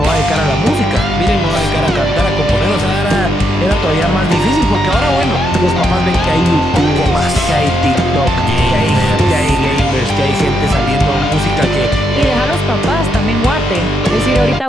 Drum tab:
CC |x---------------|----------------|----------------|----------------|
RD |--x-x-x-x-x-x-x-|x-x-x-x-x-x-x-x-|x-x-x-x-x-x-x-x-|x-x-x-x-x-x-x-x-|
SD |----o------oo---|----o-------o---|----o------oo---|----o------oo---|
BD |o-----o-o-----o-|o-----o-o-----o-|o-----o-o-----o-|o-----o-o-----o-|

CC |x---------------|----------------|
RD |--x-x-x-x-x-x-x-|x-x-x-x-x-x-x-x-|
SD |----o------oo---|----o-------o---|
BD |o-----o-o-----o-|o-----o-o-----o-|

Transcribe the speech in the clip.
voy a dedicar a la música, miren, me voy a dedicar a cantar, a componer. O sea, era, era todavía más difícil porque ahora, bueno, los papás ven que hay YouTube, más. que hay TikTok, que hay, Gamers. que hay gamers, que hay gente saliendo música que... Y deja a los papás también Guate. Es decir, ahorita